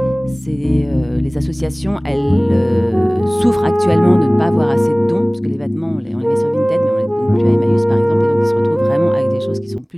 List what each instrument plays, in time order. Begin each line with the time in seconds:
Already playing: tine electric piano C2 C3 F3 G3 A#3 C4 D#4, flugelhorn C5
0.64 tine electric piano C#2 C#3 E3 B3 D#4
2.08 flugelhorn G#4
2.28 tine electric piano F#2 F#3
2.33 tine electric piano G#3 A#3, flugelhorn A#4
2.39 tine electric piano E4
2.92 flugelhorn F#4
3.20 flugelhorn G#4
3.92 tine electric piano G#2 G#3
3.97 tine electric piano A#3 C4
4.03 tine electric piano F4
4.58 flugelhorn A#4
6.24 flugelhorn A#4
6.54 flugelhorn C5
7.08 flugelhorn G#4
7.28 tine electric piano G#2 G#3 A#3
7.33 tine electric piano C4 F4
7.37 flugelhorn A#4
8.76 flugelhorn C5
9.42 tine electric piano G4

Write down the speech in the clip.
c'est euh, les associations, elles euh, souffrent actuellement de ne pas avoir assez de dons, puisque les vêtements, on les, met sur Vinted, mais on ne les donne plus à Emmaüs, par exemple, et donc ils se retrouvent vraiment avec des choses qui sont plus